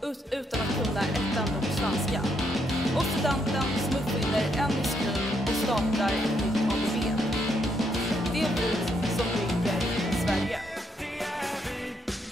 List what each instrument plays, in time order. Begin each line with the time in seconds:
0.54 picked electric bass G1, overdriven electric guitar G2 D3 G3, kick, open hi-hat
0.70 picked electric bass G1, overdriven electric guitar G2 D3, snare
0.85 picked electric bass G1, overdriven electric guitar G2 D3, kick, open hi-hat
1.00 picked electric bass G1, overdriven electric guitar G2 D3, snare
1.15 picked electric bass G1, overdriven electric guitar G2 D3 G3, kick, open hi-hat
1.32 picked electric bass G1, overdriven electric guitar G2 D3, snare
1.47 picked electric bass D2, overdriven electric guitar G2 D3, kick, open hi-hat
1.62 picked electric bass G1, overdriven electric guitar G2 D3, snare
1.77 picked electric bass G1, overdriven electric guitar G2 D3 G3, kick, open hi-hat
1.93 picked electric bass G1, overdriven electric guitar G2 D3, snare
2.08 picked electric bass G1, overdriven electric guitar G2 D3, kick, open hi-hat
2.24 picked electric bass G1, overdriven electric guitar G2 D3, snare
2.39 picked electric bass F1, overdriven electric guitar F2 C3 F3, kick, open hi-hat
2.54 picked electric bass F1, overdriven electric guitar F2 C3, snare
2.69 picked electric bass F1, overdriven electric guitar F2 C3 F3, kick, open hi-hat
2.85 picked electric bass F#1, overdriven electric guitar F2 C3, snare
3.00 picked electric bass G1, overdriven electric guitar G2 D3 G3, kick, open hi-hat
3.16 picked electric bass G1, overdriven electric guitar G2 D3, snare
3.31 picked electric bass G1, overdriven electric guitar G2 D3, kick, open hi-hat
3.46 picked electric bass G1, overdriven electric guitar G2 D3, snare
3.61 picked electric bass G1, overdriven electric guitar G2 D3 G3, kick, open hi-hat
3.76 picked electric bass G1, overdriven electric guitar G2 D3, snare
3.91 picked electric bass D2, overdriven electric guitar G2 D3, kick, open hi-hat
4.07 picked electric bass G1, overdriven electric guitar G2 D3, snare
4.22 picked electric bass G1, overdriven electric guitar G2 D3 G3, kick, open hi-hat
4.38 picked electric bass G1, overdriven electric guitar G2 D3, snare
4.53 picked electric bass G1, overdriven electric guitar G2 D3, kick, open hi-hat
4.70 picked electric bass G1, overdriven electric guitar G2 D3, snare
4.84 picked electric bass D#2, overdriven electric guitar D#3 A#3 D#4, kick, open hi-hat
5.00 picked electric bass A#1, overdriven electric guitar D#3 A#3, snare
5.15 picked electric bass C2, overdriven electric guitar C3 G3 C4, kick, open hi-hat
5.31 picked electric bass C2, overdriven electric guitar C3 G3, snare
5.47 picked electric bass D2, overdriven electric guitar D3 A3 D4, kick, open hi-hat, splash
5.61 picked electric bass D2, overdriven electric guitar D3 A3, snare
5.76 picked electric bass D2, overdriven electric guitar D3 A3, kick, open hi-hat
5.93 picked electric bass D2, overdriven electric guitar D3 A3, snare
6.08 picked electric bass D2, overdriven electric guitar D3 A3 D4, kick, open hi-hat
6.23 picked electric bass D2, overdriven electric guitar D3 A3, snare
6.39 picked electric bass A1, overdriven electric guitar D3 A3, kick, open hi-hat
6.55 picked electric bass D2, overdriven electric guitar D3 A3, snare
6.70 picked electric bass D2, overdriven electric guitar D3 A3 D4, kick, open hi-hat
6.85 picked electric bass D2, overdriven electric guitar D3 A3, snare
7.02 picked electric bass D2, overdriven electric guitar D3 A3, kick, open hi-hat
7.17 picked electric bass D2, overdriven electric guitar D3 A3, snare
7.33 picked electric bass D2, overdriven electric guitar D3 A3 D4, kick, open hi-hat
7.49 picked electric bass D2, overdriven electric guitar D3 A3, snare
7.63 picked electric bass A1, overdriven electric guitar D3 A3, kick, open hi-hat
7.79 picked electric bass D2, overdriven electric guitar D3 A3, snare
7.94 picked electric bass A#1, overdriven electric guitar A#2 F3 A#3, kick, open hi-hat
8.10 picked electric bass A#1, overdriven electric guitar A#2 F3, snare
8.25 picked electric bass A#1, overdriven electric guitar A#2 F3, kick, open hi-hat
8.41 picked electric bass A#1, overdriven electric guitar A#2 F3, snare
8.56 picked electric bass A#1, overdriven electric guitar A#2 F3 A#3, kick, open hi-hat
8.72 picked electric bass A#1, overdriven electric guitar A#2 F3, snare
8.87 picked electric bass F1, overdriven electric guitar A#2 F3, kick, open hi-hat
9.02 picked electric bass A#1, overdriven electric guitar A#2 F3, snare
9.18 picked electric bass A#1, overdriven electric guitar A#2 F3 A#3, kick, open hi-hat
9.33 picked electric bass A#1, overdriven electric guitar A#2 F3, snare
9.49 picked electric bass A#1, overdriven electric guitar A#2 F3, kick, open hi-hat
9.65 picked electric bass A#1, overdriven electric guitar A#2 F3, snare
9.80 picked electric bass A#1, overdriven electric guitar A#2 F3 A#3, kick, open hi-hat
9.96 picked electric bass A#1, overdriven electric guitar A#2 F3, snare
10.12 picked electric bass F1, overdriven electric guitar A#2 F3, kick, snare
10.28 picked electric bass G1, overdriven electric guitar G2 D3 G3, kick, crash